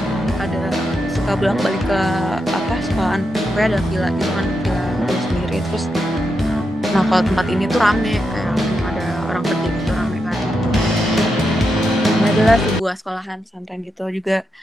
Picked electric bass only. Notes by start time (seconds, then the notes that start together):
Already playing: B1
0.29 E2
0.71 E2
1.15 B1
1.49 B2
1.82 E2
2.48 E3
2.91 D2
3.46 B1
3.78 E2
4.22 F#2
4.65 B1
4.98 B2
5.31 E2
5.96 E3
6.39 D2
6.94 D2
7.27 E2
7.71 E2
8.13 B1
8.47 D2
8.79 E2
9.45 E3
9.87 D2
10.32 B1
10.44 B1
10.73 A1
11.07 A1
11.39 E2
11.72 A1
12.05 A2
12.37 A2
12.47 G1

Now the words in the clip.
ada suka bolak-balik ke apa sekolahan. Pokoknya ada villa gitu kan, villa gue sendiri. Terus nah kalau tempat ini tuh rame kayak emang ada orang kerja gitu rame kan. Pokoknya adalah sebuah sekolahan pesantren gitu juga.